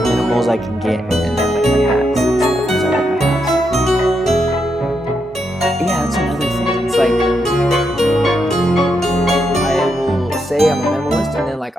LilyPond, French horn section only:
\new Staff \with { instrumentName = "French horn section" } { \time 2/4 \key e \major \tempo 4 = 114 fis4 r4 | b8 dis'8 cis'4 | dis'8 gis'8 fis'4 | cis'8 e'8 dis'16 fis8. |
e4. r8 | \key fis \major r2 | r2 | r2 |
r2 | \key g \major r2 | r2 | }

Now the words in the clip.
minimal as I can get, and then like my hats and stuff because I like my hats. Yeah, that's another thing. It's like I will say I'm a minimalist, and then like